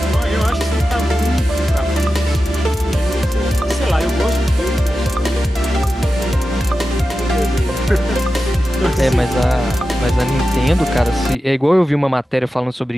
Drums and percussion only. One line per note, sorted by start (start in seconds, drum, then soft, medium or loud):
0.03 closed hi-hat medium
0.13 kick loud
0.13 closed hi-hat medium
0.22 closed hi-hat medium
0.41 kick medium
0.41 closed hi-hat soft
0.45 closed hi-hat medium
0.48 closed hi-hat medium
0.52 high woodblock medium
0.61 snare loud
0.61 closed hi-hat medium
0.61 crash soft
0.80 kick loud
0.80 closed hi-hat medium
0.91 snare soft
0.91 closed hi-hat medium
1.00 closed hi-hat medium
1.19 closed hi-hat soft
1.22 closed hi-hat medium
1.25 closed hi-hat medium
1.38 kick loud
1.38 closed hi-hat medium
1.38 crash medium
1.58 closed hi-hat medium
1.68 kick loud
1.68 closed hi-hat medium
1.77 closed hi-hat medium
1.96 closed hi-hat soft
2.00 closed hi-hat medium
2.03 closed hi-hat medium
2.07 high woodblock medium
2.15 snare loud
2.15 closed hi-hat medium
2.15 crash soft
2.35 kick loud
2.35 closed hi-hat medium
2.46 closed hi-hat medium
2.54 closed hi-hat medium
2.74 kick medium
2.74 closed hi-hat soft
2.77 closed hi-hat medium
2.80 closed hi-hat medium
2.93 kick loud
2.93 closed hi-hat medium
2.93 crash soft
3.12 closed hi-hat medium
3.23 kick loud
3.23 closed hi-hat medium
3.32 closed hi-hat medium
3.51 kick medium
3.51 closed hi-hat soft
3.55 closed hi-hat medium
3.58 closed hi-hat medium
3.62 high woodblock medium
3.70 snare loud
3.70 closed hi-hat medium
3.70 crash soft
3.90 kick loud
3.90 closed hi-hat medium
4.01 snare soft
4.01 closed hi-hat medium
4.09 closed hi-hat medium
4.29 closed hi-hat soft
4.32 closed hi-hat medium
4.35 closed hi-hat medium
4.48 kick loud
4.48 closed hi-hat medium
4.48 crash soft
4.67 closed hi-hat medium
4.78 kick loud
4.78 closed hi-hat medium
4.87 closed hi-hat medium
5.06 kick medium
5.06 closed hi-hat medium
5.10 closed hi-hat medium
5.12 closed hi-hat medium
5.17 high woodblock medium
5.25 snare loud
5.25 closed hi-hat medium
5.25 crash soft
5.45 kick loud
5.45 closed hi-hat medium
5.55 closed hi-hat medium
5.64 closed hi-hat medium
5.83 kick medium
5.83 closed hi-hat soft
5.83 high woodblock medium
5.87 closed hi-hat medium
5.90 closed hi-hat medium
6.03 kick loud
6.03 closed hi-hat medium
6.03 crash soft
6.22 closed hi-hat medium
6.33 kick loud
6.33 closed hi-hat medium
6.42 closed hi-hat medium
6.61 kick medium
6.61 closed hi-hat medium
6.64 closed hi-hat medium
6.67 closed hi-hat medium
6.72 high woodblock medium
6.80 snare loud
6.80 closed hi-hat medium
6.80 crash soft
6.99 kick loud
6.99 closed hi-hat medium
7.10 snare soft
7.10 closed hi-hat medium
7.19 closed hi-hat medium
7.38 closed hi-hat soft
7.42 closed hi-hat medium
7.45 closed hi-hat medium
7.57 kick loud
7.57 closed hi-hat medium
7.57 crash soft
7.77 closed hi-hat medium
7.88 kick loud
7.88 closed hi-hat medium
7.96 closed hi-hat medium
8.16 closed hi-hat soft
8.19 closed hi-hat medium
8.22 closed hi-hat medium
8.26 high woodblock medium
8.35 snare loud
8.35 closed hi-hat medium
8.35 crash soft
8.54 kick loud
8.54 closed hi-hat medium
8.65 closed hi-hat medium
8.74 closed hi-hat medium
8.93 kick medium
8.93 closed hi-hat medium
8.97 closed hi-hat medium
8.99 closed hi-hat medium
9.12 kick loud
9.12 closed hi-hat medium
9.12 crash soft
9.32 closed hi-hat medium
9.42 kick loud
9.42 closed hi-hat medium
9.51 closed hi-hat medium
9.70 kick medium
9.70 closed hi-hat soft
9.74 closed hi-hat medium
9.77 closed hi-hat medium
9.81 high woodblock medium
9.90 snare loud
9.90 closed hi-hat medium
9.90 crash soft
10.09 kick loud
10.09 closed hi-hat medium
10.20 snare soft
10.20 closed hi-hat medium
10.28 closed hi-hat medium
10.48 closed hi-hat soft
10.51 closed hi-hat medium
10.54 closed hi-hat medium
10.67 kick loud
10.67 closed hi-hat medium
10.67 crash soft
10.87 closed hi-hat medium
10.97 kick loud
10.97 closed hi-hat medium
11.06 closed hi-hat medium
11.25 closed hi-hat soft
11.29 closed hi-hat medium
11.32 closed hi-hat medium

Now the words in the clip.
Então eu acho que isso aí tá muito pra frente, esse tipo de streaming. Sim. E sei lá, eu gosto de ter o console, ter o console, ter o joguinho. tô desse ainda. então, é, assim... Mas a, mas a Nintendo, cara, se é igual eu vi uma matéria falando sobre